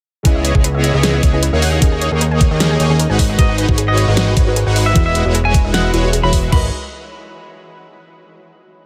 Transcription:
0.23 C#2 C#3 B3 C#4 E4 G#4 B4 C#5 D#5, kick, closed hi-hat
0.27 D#5
0.35 E5
0.45 C#5, closed hi-hat
0.55 C#2 G#4, kick
0.64 B4, closed hi-hat
0.74 E5
0.84 D#5, closed hi-hat
0.94 C#2 B3 E4 G#4 C#5 D#5
1.03 G#4, snare, closed hi-hat
1.14 E5
1.23 C#2 B3 E4 G#4 C#5 D#5, kick, closed hi-hat
1.32 C#3 C#4 E4 G#4 B4 D#5
1.43 B4, closed hi-hat
1.53 D#2 A#3 D#4 G#4 C#5 E5 F#5
1.62 D#5, open hi-hat
1.73 D#5
1.80 D#2 D#3 A#3 C#4 D#4 G#4 A#4 C#5 D#5, kick, closed hi-hat
1.92 G#5
2.01 C#5, closed hi-hat
2.12 D#2 A#3 D#4 G#4 C#5 D#5
2.21 A#4, closed hi-hat
2.31 G#5
2.41 D#5, kick, closed hi-hat
2.51 D#2 A#3 D#4 G#4 C#5 D#5
2.60 G#4, snare, closed hi-hat
2.71 G#5
2.80 D#2 A#3 D#4 G#4 C#5 D#5, closed hi-hat
2.89 D#3 C#4 G#4 A#4 D#5
2.99 A#4, closed hi-hat
3.10 G#1 G#3 D#4 F#4 B4 F#5 G#5
3.19 D#5, kick, open hi-hat
3.29 D#5
3.37 G#1 G#3 D#4 F#4 B4 D#5 A#5, kick, closed hi-hat
3.41 B4
3.49 F#5
3.58 B4, closed hi-hat
3.69 G#1 F#4 C#5, kick
3.78 G#4, closed hi-hat
3.88 D#5 F#5
3.97 D#5, closed hi-hat
4.08 G#1 G#3 D#4 F#4 B4 D#5
4.17 F#4, snare, closed hi-hat
4.27 F#5
4.37 G#1 G#3 D#4 F#4 B4 C#5, kick, closed hi-hat
4.46 G#3 D#4 F#4 A#4 B4
4.56 G#4, closed hi-hat
4.67 G#1 G#3 D#4 F#4 B4 F#5
4.76 D#5, open hi-hat
4.86 D#5 E5
4.94 E1 E3 G#3 E4 F#4 G#4 B4 D#5, kick, closed hi-hat
4.98 E5
5.06 E5
5.15 B4, closed hi-hat
5.25 E1 G#3 E4 F#4 B4 C#5
5.35 G#4, closed hi-hat
5.45 E5 G#5
5.54 D#5, kick, closed hi-hat
5.65 E1 G#3 E4 F#4 B4 D#5
5.74 F#4 F#5, snare, closed hi-hat
5.84 E5
5.93 E1 E3 G#3 E4 F#4 G#4 B4 C#5 D#5, closed hi-hat
6.04 F#4
6.13 G#4, closed hi-hat
6.22 E1 E3 G#3 E4 F#4 G#4 B4 C#5 E5 B5
6.33 D#5, kick, open hi-hat
6.43 D#5
6.50 G#1 G#3 D#4 F#4 B4 D#5 B5, kick, floor tom, crash
6.54 A#4 B4

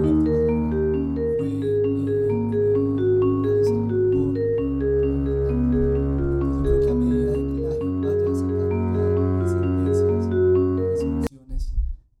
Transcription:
Already playing: D#2
0.04 D#4
0.26 A#4
0.49 A#3
0.72 G4
0.94 C#4
1.16 A#4
1.37 G#1 C#4
1.62 G#4
1.84 C#4
2.07 G#4
2.30 A#3
2.52 G#4
2.75 C#4
2.98 F#4
3.22 C#4
3.44 G#4
3.67 A#3
3.89 F#4
4.12 C#4
4.35 A#4
4.57 C#2 C#4
4.81 G#4
5.03 C#4
5.26 G#4
5.49 B3
5.73 G#4
5.95 C#4
6.18 F4
6.41 C#4
6.65 G#4
6.88 B3
7.11 G#4
7.35 C#4
7.57 A#4
7.79 F#2 C#4
8.03 G#4
8.27 C#4
8.49 G#4
8.71 A#3
8.94 G#4
9.17 C#4
9.40 F4
9.63 C#4
9.86 G#4
10.09 A#3
10.32 F#4
10.56 C#4
10.78 A#4
10.99 D#2 C#4
11.24 A#4

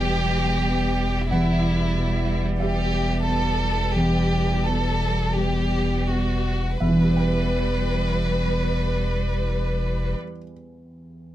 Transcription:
Already playing: E1 E2 B2 G3 B3 E4 G4 B4
0.04 G4
0.67 B3
1.29 E1 E2 G3 E4 B4 F#5
1.97 B2
2.60 G4 E5
3.28 B3 A4
3.96 E2 G4
4.65 B2 A4
5.36 G3 G4
6.08 B3 F#4
6.80 E1 E2 G3 E4 B4 E5
6.89 E3
6.95 B3
7.03 G4
7.09 B4
7.17 G5

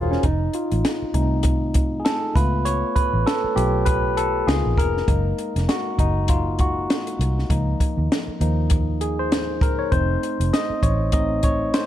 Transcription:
Already playing: E1 F3 A#3 D#4 F4 F#4 G#4 A#4 C5 C#5
0.11 C#4, snare
0.23 F1 D#4, kick, closed hi-hat
0.53 F4, closed hi-hat
0.72 A1, closed hi-hat
0.85 snare, closed hi-hat
1.02 muted fingered electric bass stroke
1.14 C2 A3 C4 D#4, kick, closed hi-hat
1.43 kick, closed hi-hat
1.74 kick, closed hi-hat
2.00 G#4
2.05 A4, snare, closed hi-hat
2.35 C#2 A3 B3 F4 B4, kick, closed hi-hat
2.65 C#5, closed hi-hat
2.96 B4, kick, closed hi-hat
3.13 A1
3.26 A4, snare, closed hi-hat
3.44 muted fingered electric bass stroke
3.55 B1 A3 B3 F4 G4, closed hi-hat
3.85 B4, kick, closed hi-hat
4.17 A4, closed hi-hat
4.46 C#2 A#3 B3 D#4 F4 G#4, snare, closed hi-hat
4.66 A#1
4.78 F1 A#4, kick, closed hi-hat
4.97 snare
5.07 F#1 G#3 A#3 D#4, kick, closed hi-hat
5.38 closed hi-hat
5.56 F1, snare, closed hi-hat
5.69 F#4, snare, closed hi-hat
5.99 F#1 D#4, kick, closed hi-hat
6.28 F4, kick, closed hi-hat
6.59 F#4, kick, closed hi-hat
6.90 snare, closed hi-hat
7.07 closed hi-hat
7.19 C2, closed hi-hat
7.39 snare
7.50 C#2 F3 A#3 D#4, kick, closed hi-hat
7.80 kick, closed hi-hat
7.98 D#2
8.12 snare, closed hi-hat
8.28 muted fingered electric bass stroke
8.40 D#2 F3 A#3 D#4, closed hi-hat
8.70 kick, closed hi-hat
9.01 G#4, closed hi-hat
9.19 C5
9.32 snare, closed hi-hat
9.61 C#2 A#4, kick, closed hi-hat
9.79 C#5
9.91 F1 A3 C4 D#4 C5, kick, closed hi-hat
10.23 closed hi-hat
10.40 F1, closed hi-hat
10.53 D#5, snare, closed hi-hat
10.70 muted fingered electric bass stroke
10.83 A1 C#5, kick, closed hi-hat
11.12 A3 C4 D#4 D#5, kick, closed hi-hat
11.43 C#5, kick, closed hi-hat
11.74 C5, snare, closed hi-hat

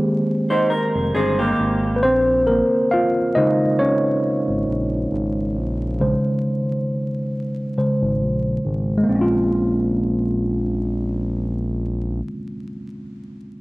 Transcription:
Already playing: D#3 G#3 A#3 C4 G4 G#4 C5
0.50 D#4 C5
0.70 A#4
0.95 F1
1.15 G1 C4 G#4
1.39 A#3 G4
1.59 G#1
1.96 B4
2.03 A#1 C4 C5
2.47 A#3 A#4
2.91 F4 F5
3.35 C#3 G#3 D#4 C5 D#5
3.79 C#4 C#5
4.48 G#1
4.68 A#1
5.12 G#1
5.56 A#1
6.00 C#3 G#3 C5
7.77 C#3 G#3 C5
8.01 G#1
8.21 A#1
8.65 G#1
8.98 G#3
9.04 A#3
9.09 A#1 C4
9.15 C#4
9.21 F4

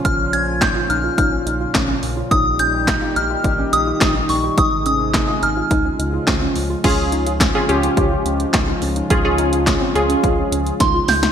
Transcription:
Already playing: A#2 C#3 F3 C#4 F4
0.05 A#1 F4 F6, kick, closed hi-hat
0.33 C#4 G#6, closed hi-hat
0.61 D#4 G6, kick, snare, clap, closed hi-hat
0.76 F4
0.90 A#1 D#4 F6, closed hi-hat
1.04 F4
1.18 A#1 D#4 F6, kick, closed hi-hat
1.32 C#4
1.46 A#1 D#4, closed hi-hat
1.60 F4
1.75 A#1 C#4, kick, snare, clap, closed hi-hat
1.89 C#4
2.03 A#1, open hi-hat
2.17 F4
2.31 A#1 D#3 G3 D#4 G4 D#6, kick, closed hi-hat
2.59 C#4 G6, closed hi-hat
2.88 D#4, kick, snare, clap, closed hi-hat
3.02 F4
3.16 A#1 D#4 F6, closed hi-hat
3.30 F4
3.44 A#1 D#4, kick, closed hi-hat
3.59 C#4
3.73 A#1 D#4 D#6, closed hi-hat
3.87 F4
4.01 A#1 D#4, kick, snare, clap, closed hi-hat
4.15 D#4
4.29 A#1 C#6, open hi-hat
4.44 G4
4.58 G#1 C3 G#3 D#4 G#4 D#6, kick, closed hi-hat
4.86 C#4 D#6, closed hi-hat
5.14 D#4, kick, snare, clap, closed hi-hat
5.28 F4
5.42 G#1 D#4 F6, closed hi-hat
5.57 F4
5.71 C#2 C#3 F3 G#3 D#4 F4, kick, closed hi-hat
5.85 C#4
5.99 C#2 D#4, closed hi-hat
6.13 F4
6.27 C#2 C#4, kick, snare, clap, closed hi-hat
6.42 C#4
6.56 C#2, open hi-hat
6.70 F4
6.84 C#2 C#3 F3 G#3 C#4 F4 G#4, kick, closed hi-hat, crash
7.12 D#4, closed hi-hat
7.27 F4, closed hi-hat
7.40 C#4, kick, snare, clap, closed hi-hat
7.55 C4 C#4 F4 G#4
7.69 C#2 C#4 F4 G4, closed hi-hat
7.83 C#4, closed hi-hat
7.97 C#2 F4, kick, closed hi-hat
8.11 F4
8.26 C#2 C#4, closed hi-hat
8.40 closed hi-hat
8.54 C#2 D#4, kick, snare, clap, closed hi-hat
8.68 F4
8.82 C#2 C#4, open hi-hat
8.96 D#4, closed hi-hat
9.10 C#2 C#4 F4 G#4, kick, closed hi-hat
9.25 C#4 F4 G#4
9.38 D#4, closed hi-hat
9.53 F4, closed hi-hat
9.67 C#4, kick, snare, clap, closed hi-hat
9.81 C4
9.95 C#2 C#4 F4 G#4, closed hi-hat
10.09 C#4, closed hi-hat
10.24 C#2 F4, kick, closed hi-hat
10.38 F4
10.52 C#2 C#4, closed hi-hat
10.66 closed hi-hat
10.80 C#2 D#4 C6, kick, snare, closed hi-hat
10.94 F4
11.08 C#2 C#4 G6, snare, open hi-hat
11.23 D#4, snare, closed hi-hat

